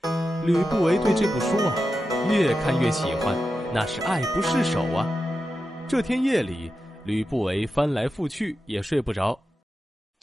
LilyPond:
<<
  \new Staff \with { instrumentName = "Harpsichord" } { \time 6/8 \key e \major \tempo 4. = 46 gis'4. a'16 b'16 cis''16 dis''16 e''16 fis''16 | e''4. gis''8. fis''16 e''16 dis''16 | <b e' gis''>2.~ | <b e' gis''>2. | }
  \new Staff \with { instrumentName = "Harpsichord" } { \clef bass \time 6/8 \key e \major e8. dis16 cis16 b,16 a,8 b,8 cis8 | b,16 cis16 dis16 e16 dis16 cis16 b,4. | e2.~ | e2. | }
>>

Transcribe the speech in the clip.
吕不韦对这部书啊，越看越喜欢，那是爱不释手啊。这天夜里，吕不韦翻来覆去也睡不着。